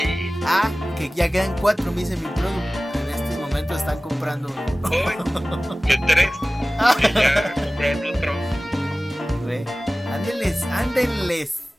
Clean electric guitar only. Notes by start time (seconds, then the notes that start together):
Already playing: F3 A3 C4 F4
0.42 F3 A3 C4 F4
0.62 muted clean electric guitar stroke
0.81 F3 A3 C4 F4
1.11 muted clean electric guitar stroke
1.21 muted clean electric guitar stroke
1.39 F3 A3 C4 F4
1.97 muted clean electric guitar stroke
2.25 F3 A3 C4 F4
2.74 A#2 A#3 D4 F4
2.94 muted clean electric guitar stroke
3.13 A#2 A#3 D4 F4
3.41 muted clean electric guitar stroke
3.52 muted clean electric guitar stroke
3.69 D#3 A#3 D#4 G4
4.28 muted clean electric guitar stroke
4.57 D#3 A#3 D#4 G4
5.04 F3 A3 C4 F4
5.26 muted clean electric guitar stroke
5.45 F3 A3 C4 F4
5.73 muted clean electric guitar stroke
5.84 muted clean electric guitar stroke
6.02 F3 A3 C4 F4
6.60 muted clean electric guitar stroke
6.89 F3 A3 C4 F4
7.37 A#2 A#3 D4 F4
7.58 muted clean electric guitar stroke
7.77 A#2 A#3 D4 F4
8.05 muted clean electric guitar stroke
8.15 muted clean electric guitar stroke
8.34 A#2 A#3 D4 F4
8.91 muted clean electric guitar stroke
9.20 A#2 A#3 D4 F4
9.66 A#2 A#3 D4 F4
9.87 muted clean electric guitar stroke
10.06 A#2 A#3 D4 F4
10.35 muted clean electric guitar stroke
10.44 muted clean electric guitar stroke
10.62 A#2 A#3 D4 F4
11.21 muted clean electric guitar stroke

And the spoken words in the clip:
Y Ah, que ya quedan cuatro, me dice mi produ. En estos momentos están comprando uno. hoy, que tres. Que ya compraron otro. y, güey. Ándenles, ándenles.